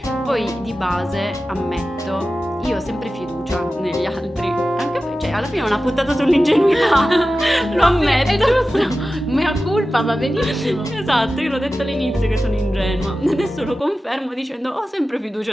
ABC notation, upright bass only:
X:1
M:4/4
L:1/8
Q:1/4=139
K:Cphr
V:1 name="Upright bass" clef=bass
C,,4 G,, G,, D,, =E,, | F,,4 C,, C,,3 | E,,4 B,,, B,,,3 | A,,,4 E,, E,,3 |
C,,4 ^G,,, G,,,3 | [K:Cm] C,,4 G,,4 | =A,,,4 D,,4 | G,,,4 D,,4 |]